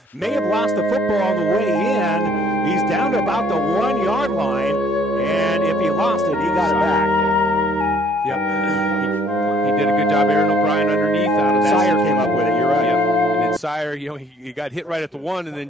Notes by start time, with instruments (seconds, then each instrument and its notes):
0.22 bassoon G#2, french horn G#3, clarinet D#4, oboe C5, flute D#5
1.75 flute G#5
2.25 bassoon C2, flute G5
3.26 bassoon C#2, french horn G#3, clarinet F4, oboe C#5, flute F5
4.26 french horn G#3, clarinet F4, oboe C#5, flute C#5
5.27 bassoon F2
6.32 bassoon D#2, french horn G3, clarinet D#4, oboe A#4, flute A#5
7.80 flute G#5
8.30 bassoon G2, french horn G3, clarinet D#4, oboe A#4, flute G5
9.27 bassoon G#2, french horn G#3, clarinet D#4, oboe C5, flute F5
10.74 flute D#5
11.27 french horn G#3, clarinet D#4, oboe C5, flute G#5
12.22 bassoon A2, french horn F3, clarinet D#4, oboe C5, flute F5